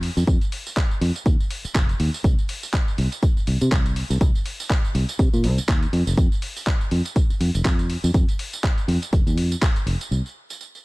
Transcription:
0.03 open hi-hat
0.17 F2, tambourine
0.27 F2, kick, closed hi-hat, tambourine
0.41 closed hi-hat, tambourine
0.52 open hi-hat
0.66 tambourine
0.77 kick, clap, closed hi-hat, tambourine
0.91 tambourine
1.01 F2, open hi-hat
1.16 closed hi-hat, tambourine
1.26 D#2, kick, closed hi-hat, tambourine
1.40 tambourine
1.50 open hi-hat
1.64 muted fingered electric bass stroke, closed hi-hat, tambourine
1.75 F1, kick, clap, closed hi-hat, tambourine
1.89 closed hi-hat, tambourine
2.00 D#2, open hi-hat
2.14 tambourine
2.24 C2, kick, closed hi-hat, tambourine
2.39 tambourine
2.49 open hi-hat
2.63 tambourine
2.73 kick, clap, closed hi-hat
2.88 tambourine
2.98 C2, open hi-hat
3.12 closed hi-hat, tambourine
3.23 kick, closed hi-hat, tambourine
3.37 muted fingered electric bass stroke, tambourine
3.47 C2, open hi-hat
3.61 C3, closed hi-hat, tambourine
3.72 C2, kick, clap, closed hi-hat, tambourine
3.86 closed hi-hat, tambourine
3.96 open hi-hat
4.10 C2, tambourine
4.21 C2, kick, closed hi-hat, tambourine
4.35 tambourine
4.46 open hi-hat
4.60 tambourine
4.70 kick, clap, closed hi-hat
4.84 tambourine
4.95 C2, open hi-hat
5.09 closed hi-hat, tambourine
5.19 C3, kick, closed hi-hat, tambourine
5.33 A#2, tambourine
5.44 C2, open hi-hat
5.58 muted fingered electric bass stroke, closed hi-hat, tambourine
5.68 D#2, kick, clap, closed hi-hat
5.83 closed hi-hat, tambourine
5.93 F2, open hi-hat
6.07 F1, tambourine
6.17 F2, kick, closed hi-hat, tambourine
6.32 tambourine
6.42 open hi-hat
6.56 tambourine
6.67 kick, clap, closed hi-hat, tambourine
6.81 tambourine
6.91 F2, open hi-hat
7.05 closed hi-hat, tambourine
7.16 kick, closed hi-hat, tambourine
7.30 muted fingered electric bass stroke, tambourine
7.40 F2, open hi-hat
7.55 F1, closed hi-hat, tambourine
7.65 F2, kick, clap, closed hi-hat, tambourine
7.79 closed hi-hat, tambourine
7.90 open hi-hat
8.04 F2, tambourine
8.14 F2, kick, closed hi-hat, tambourine
8.28 closed hi-hat, tambourine
8.39 open hi-hat
8.53 closed hi-hat, tambourine
8.64 kick, clap, closed hi-hat, tambourine
8.78 closed hi-hat, tambourine
8.88 F2, open hi-hat
9.02 closed hi-hat, tambourine
9.13 F1, kick, closed hi-hat, tambourine
9.27 D#2, closed hi-hat, tambourine
9.37 F2, open hi-hat
9.52 closed hi-hat, tambourine
9.62 kick, clap, closed hi-hat, tambourine
9.76 closed hi-hat, tambourine
9.86 F1, open hi-hat
10.01 closed hi-hat, tambourine
10.11 C2, tambourine
10.26 tambourine
10.50 tambourine
10.61 tambourine
10.75 tambourine

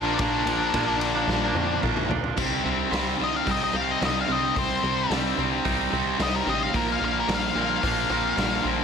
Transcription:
Already playing: A#1 A#2 F3 A#3 D4 D5
0.06 F3 A#3 D4
0.19 A#1 A#2 F3 A#3 D4 D5, kick, ride
0.45 A#1 A#2 F3 A#3 D4, ride
0.61 F3 A#3 D4
0.74 A#1 A#2 F3 A#3 D4, kick, ride
1.01 muted clean electric guitar stroke, ride
1.15 F3 A#3 D4
1.27 A#1, snare
1.42 F3 A#3 D4
1.54 F2 A#2 F3 A#3 D4, high tom
1.81 A#1 A#2 F3 A#3 D4, kick, mid tom
1.96 F3 A#3 D4, mid tom
2.09 B1 A#2 F3 A#3 D4, floor tom
2.23 F3 A#3 D4, floor tom
2.36 C2 C3 G3 C4, kick, crash
2.64 C2 C3 G3 C4
2.89 C2 C3 G3 C4, open hi-hat
2.94 snare
3.18 C2 C3 G3 C4
3.24 D#5
3.36 F5
3.46 C2 C3 G3 C4 D#4, kick, open hi-hat
3.51 D#5
3.64 D#5
3.72 C2 C3 G3 C4 F5
3.91 D#5
4.00 C2 C3 G3 C4, snare, open hi-hat
4.05 D#5
4.21 F5
4.27 C2 C3 G3 C4
4.32 D#5
4.55 C2 C3 G3 C4 C5, kick, open hi-hat
4.83 C2 C3 G3 C4
5.09 C2 C3 G3 C4, snare, open hi-hat
5.36 C2 C3 G3 C4
5.64 C2 C3 G3 C4 D#4, kick, open hi-hat
5.91 C2 C3 G3 C4
6.18 C2 C3 G3 C4, snare, open hi-hat
6.22 D#5
6.36 A#4
6.45 A1 C3 G3 C4
6.49 D#5
6.63 F5
6.72 A#1 A#2 F3 A#3 A#4, kick, open hi-hat
6.92 F5
6.99 A#1 A#2 D3 F3 A#3
7.05 F5
7.20 A#4
7.27 A#1 A#2 F3 A#3, snare, open hi-hat
7.35 F5
7.55 A#1 A#2 F3 A#3 C4
7.62 F5
7.83 A#1 A#2 F3 A#3 D4, kick, open hi-hat
8.10 A#1 A#2 F3 A#3 C4
8.37 A#1 A#2 D3 F3, snare, open hi-hat
8.41 A#3
8.63 A#1 A#2 F3 C4
8.67 F3 A#3

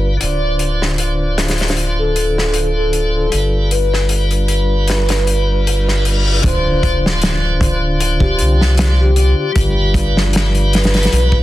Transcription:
Already playing: G1 G3 D4 F4 B4
0.17 D3 D4, closed hi-hat
0.22 D1 F4 C5 D5
0.59 closed hi-hat
0.82 snare
0.98 closed hi-hat
1.38 snare, closed hi-hat
1.48 snare, closed hi-hat
1.58 snare, closed hi-hat
1.68 snare, closed hi-hat
1.77 closed hi-hat
1.99 A4
2.16 closed hi-hat
2.38 snare
2.54 closed hi-hat
2.76 A4
2.93 closed hi-hat
3.15 A4
3.29 G1 G3 D4, closed hi-hat
3.35 F4 B4
3.71 B4, closed hi-hat
3.94 snare
4.09 closed hi-hat
4.31 B4, closed hi-hat
4.48 closed hi-hat
4.88 snare, closed hi-hat, reverse cymbal
5.09 snare, closed hi-hat
5.27 closed hi-hat
5.67 closed hi-hat
5.88 snare
6.05 closed hi-hat
6.41 D1 D3 D4, kick, closed hi-hat, impact
6.45 F4 C5
6.83 kick, closed hi-hat
7.06 snare
7.22 snare, closed hi-hat
7.61 kick, closed hi-hat
8.01 closed hi-hat
8.20 G4, kick
8.39 C2, closed hi-hat
8.61 snare
8.77 snare, closed hi-hat
9.00 G4
9.16 D3 D4 F4 C5, closed hi-hat
9.39 G4
9.52 G1 G3 D4, kick, closed hi-hat
9.58 F4 B4
9.94 B4, kick, closed hi-hat
10.17 snare
10.33 snare, closed hi-hat
10.55 B4, closed hi-hat
10.73 snare, closed hi-hat
10.84 snare, closed hi-hat
10.94 snare, closed hi-hat
11.03 snare, closed hi-hat
11.12 B1, closed hi-hat
11.32 kick

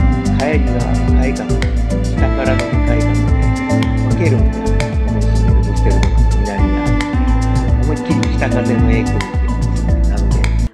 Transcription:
Already playing: F3 G3 B3 C4 G4 D5 F5
0.00 D4 G4
0.12 mid tom, open hi-hat, djembe tone
0.25 G1 G3 B3, shaker
0.40 D5, finger snap, open hi-hat, shaker
0.53 G3, kick, shaker
0.67 A1 D5, open hi-hat, djembe slap, djembe bass
0.79 mid tom, djembe tone, shaker
0.94 open hi-hat, djembe slap, djembe tone, shaker
1.06 F3 G3 B3 D4 G4, kick, shaker
1.10 A4
1.22 open hi-hat
1.36 shaker
1.49 A1 G4, mid tom, open hi-hat, djembe slap, djembe tone, shaker
1.62 B4, finger snap, kick, shaker
1.77 open hi-hat, djembe bass
1.90 F3 G3 B3 D4 B4, djembe slap, shaker
2.04 open hi-hat, shaker
2.16 A1 F3 A3 C4 D4 E4 A4 A5, kick, shaker
2.20 A4
2.45 G1 A3, shaker
2.59 D5, finger snap, open hi-hat, shaker
2.72 A3 D4, kick, mid tom, shaker
2.87 A1 D5, open hi-hat, djembe slap, djembe bass
3.00 shaker
3.14 open hi-hat, djembe slap, djembe tone, shaker
3.28 C4 A4, kick, shaker
3.42 mid tom, open hi-hat
3.56 djembe tone, shaker
3.68 A2 F3 A3 C4 D4 D5, open hi-hat, shaker
3.73 A4
3.83 finger snap, kick, shaker
3.97 open hi-hat
4.10 A3 A4, mid tom, djembe bass, shaker
4.25 A2, open hi-hat, djembe slap, shaker
4.37 A1 F3 A3 C4 D4, kick, shaker
4.41 A4
4.53 open hi-hat, djembe tone
4.65 G1 A3, shaker
4.80 D5, finger snap, mid tom, open hi-hat, shaker
4.93 A3, kick, shaker
5.08 A1 D5, open hi-hat, djembe slap, djembe bass
5.20 djembe tone, shaker
5.35 open hi-hat, djembe slap, djembe tone, shaker
5.46 F3 A3 C4 D4 A4, kick, mid tom, shaker
5.50 B4
5.63 open hi-hat
5.76 A1, shaker
5.89 D5, open hi-hat, djembe slap, djembe tone, shaker
6.03 finger snap, kick, shaker
6.18 mid tom, open hi-hat, djembe bass
6.31 A4, djembe slap, shaker
6.45 open hi-hat, shaker
6.57 A1 F3 B3 D4 B4, kick, shaker
6.86 G1 B3, mid tom, shaker
7.00 B5, finger snap, open hi-hat, shaker
7.13 B3 C4, kick, shaker
7.27 A1 B5, open hi-hat, djembe slap, djembe bass
7.42 shaker
7.55 mid tom, open hi-hat, djembe slap, djembe tone, shaker
7.68 B3 D5, kick, shaker
7.83 open hi-hat
7.96 djembe tone, shaker
8.09 A2 F3 B3 D4 B5, open hi-hat, shaker
8.23 finger snap, kick, mid tom, shaker
8.38 open hi-hat
8.51 D5, djembe bass, shaker
8.65 A2, open hi-hat, djembe slap, shaker
8.77 A1 F3 B3 D4, kick, shaker
8.93 mid tom, open hi-hat, djembe tone
9.06 G1 B3, shaker
9.20 B5, finger snap, open hi-hat, shaker
9.34 B3, kick, shaker
9.48 A1 B5, open hi-hat, djembe slap, djembe bass
9.61 mid tom, djembe tone, shaker
9.76 open hi-hat, djembe slap, djembe tone, shaker
9.87 F3 B3 D5, kick, shaker
9.91 E4
10.04 open hi-hat
10.17 A1, shaker
10.31 B5, mid tom, open hi-hat, djembe slap, djembe tone, shaker
10.44 finger snap, shaker
10.59 open hi-hat, djembe bass

